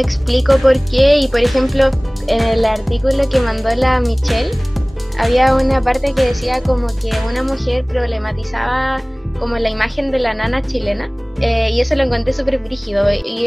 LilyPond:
<<
  \new Staff \with { instrumentName = "FM bass" } { \clef bass \time 4/4 \key ees \major \tempo 4 = 127 c,4. f,,2 ees,,8~ | ees,,2 g,,2 | c,4. f,,2 ees,,8~ | ees,,2 g,,2 |
c,4. f,,2 ees,,8~ | ees,,2 g,,2 | c,4. f,,2 ees,,8 | }
  \new DrumStaff \with { instrumentName = "Drums" } \drummode { \time 4/4 <hh bd>16 hh16 hho16 hh16 <hc hh bd>16 hh16 hho16 hh16 <hh bd>16 hh16 hho16 hh16 <hc hh bd>16 hh16 hho16 hh16 | <hh bd>16 hh16 hho16 hh16 <hc hh bd>16 <hh bd>16 hho16 hh16 <hh bd>16 hh16 hho16 hh16 <hc hh bd>16 hh16 hho16 hh16 | <hh bd>16 hh16 hho16 hh16 <hc hh bd>16 hh16 hho16 hh16 <hh bd>16 hh16 hho16 hh16 <hc hh bd>16 hh16 hho16 hh16 | <hh bd>16 hh16 hho16 hh16 <hc hh bd>16 <hh bd>16 hho16 hh16 <hh bd>16 hh16 hho16 hh16 <hc hh bd>16 hh16 hho16 hh16 |
cymc4 r4 r4 r4 | r4 r4 r4 r4 | r4 r4 r4 r4 | }
>>